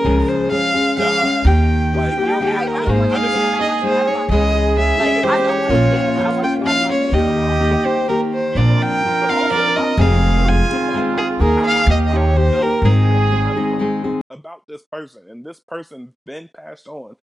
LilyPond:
<<
  \new Staff \with { instrumentName = "Violin" } { \time 3/4 \key aes \major \tempo 4 = 127 bes'8 c''8 f''4 f''4 | g''2~ g''8 bes'8 | c''8 f''4 ees''8 c''8 des''8 | ees''4 fes''4 c''8 des''8~ |
des''4. g''8 f''8 des''8 | ees''4. c''8 bes'8 c''8 | d''8 g''4 f''8 d''8 ees''8 | f''4 aes''4 r8 aes'8 |
bes'8 f''8 ees''16. ees''32 des''8 c''8 bes'8 | aes'2 r4 | }
  \new Staff \with { instrumentName = "Trumpet" } { \time 3/4 \key aes \major r2. | r2. | aes'2. | aes'2 g'4 |
f'2~ f'8 r8 | g'2~ g'8 r8 | bes'2. | aes'4 f'2 |
aes'4 g'4. r8 | aes'2~ aes'8 r8 | }
  \new Staff \with { instrumentName = "Nylon-string guitar" } { \time 3/4 \key aes \major <des f aes des' aes'>4 <f aes des' aes'>8 <aes des' aes'>8 <f aes des' aes'>8 <aes des'>8 | <ees bes ees' g'>4 <ees bes ees' g'>8 <bes ees' g'>8 <ees bes ees' g'>4 | <aes bes ees' aes'>4 <aes bes ees' aes'>8 <bes ees' aes'>8 <aes bes ees' aes'>8 <bes ees' aes'>8 | <des fes aes des' aes'>4 <fes aes des' aes'>8 <aes des' aes'>8 <fes aes des'>4 |
<bes, f bes des' f'>4 <f bes des' f'>8 <bes des' f'>8 <f bes des' f'>8 <bes des' f'>8 | <ees bes ees' g'>4 <ees bes ees' g'>8 <bes ees' g'>8 <ees bes ees' g'>4 | <bes, f c' d' f'>4 <f c' d' f'>8 <c' d' f'>8 <f c' d' f'>8 <c' d' f'>8 | <f, c ees aes c' aes'>4 <ees aes c' aes'>8 <ees aes c' aes'>8 <ees aes c' aes'>8 <ees aes c' aes'>8 |
<ees bes ees' aes'>4 <ees bes ees' g'>8 <bes ees' g'>8 <ees bes ees' g'>8 <bes ees' g'>8 | <aes, ees aes c' ees' aes'>4 <aes c' ees' aes'>8 <aes c' ees' aes'>8 <aes c' ees' aes'>8 <aes c' ees' aes'>8 | }
  \new Staff \with { instrumentName = "Upright bass" } { \clef bass \time 3/4 \key aes \major des,8 r2 r8 | ees,2 r4 | aes,,8 r2 r8 | des,2 r4 |
bes,,8 r2 r8 | ees,2 r4 | bes,,8 r2 r8 | f,,2 r4 |
ees,8 r8 ees,2 | aes,,2 r4 | }
>>